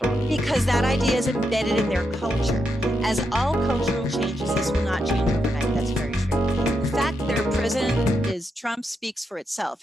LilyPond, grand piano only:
\new Staff \with { instrumentName = "Grand piano" } { \time 4/4 \key gis \minor \tempo 4 = 172 << { r1 | r1 | r1 | r2 r8 g''8 dis''4 |
r1 | r1 | } \\ { <b dis' fis' ais'>4. r8 <ais cis' e' gis'>8 r16 <ais cis' e' ais'>8. r16 <ais cis' e' gis'>16 | r8 <gis cis' dis' gis'>16 <gis cis' dis' gis'>16 r16 <gis cis' dis' b'>8. r16 <ais cis' dis' g'>16 r16 <ais cis' dis' g'>4~ <ais cis' dis' g'>16 | <ais b dis' fis'>4. r8 <ais cis' e' gis'>8 r16 <ais cis' e' ais'>8. r16 <ais cis' e' fis'>16 | r8 <gis cis' dis' gis'>16 <gis cis' dis' gis'>16 r16 <gis cis' dis' b'>8. r16 <ais cis' dis' g'>16 r16 <ais cis' dis' g'>4~ <ais cis' dis' g'>16 |
<ais b dis' fis'>4. r8 <ais cis' e' gis'>8 r16 <ais cis' e' gis'>8. r16 <ais cis' e' gis'>16 | r8 <gis cis' dis' gis'>16 <gis cis' dis' gis'>16 r16 <gis cis' dis' ais'>8. r16 <ais cis' dis' g'>16 r16 <ais cis' dis' ais'>4~ <ais cis' dis' ais'>16 | } >> }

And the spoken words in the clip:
on and on. because that idea is embedded in their culture. As all cultural changes, this will not change overnight. That's very true. The fact their president is Trump speaks for itself.